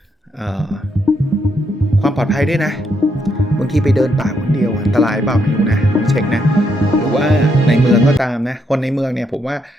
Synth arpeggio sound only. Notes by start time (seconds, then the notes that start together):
0.47 G#2
0.59 D#3
0.71 G#3
0.83 G#2
0.96 G#2
1.08 D#4
1.20 C#3
1.32 G#3
1.44 G#2
1.56 D#3
1.68 G#3
1.81 G#2
1.93 G#2
2.05 D#4
2.17 C#3
2.29 G#3
2.41 G#2
2.54 D#3
2.66 G#3
2.79 G#2
2.90 G#2
3.03 D#4
3.15 C#3
3.27 G#3
3.39 G#2
3.51 D#3
3.63 G#3
3.76 G#2
3.88 G#2
4.00 D#4
4.12 C#3
4.25 G#3
4.37 G#2
4.49 D#3
4.61 G#3
4.73 G#2
4.86 G#2
4.98 D#4
5.10 C#3
5.22 G#3
5.35 G#2
5.46 D#3
5.59 G#3
5.71 G#2
5.83 G#2
5.95 D#4
6.08 C#3
6.20 G#3
6.32 G#2
6.45 D#3
6.57 G#3
6.69 G#2
6.81 G#2
6.93 D#4
7.06 C#3
7.18 G#3
7.30 G#2
7.42 D#3
7.54 C#3
7.67 D#3
7.79 C3
7.91 G#3
8.03 C#3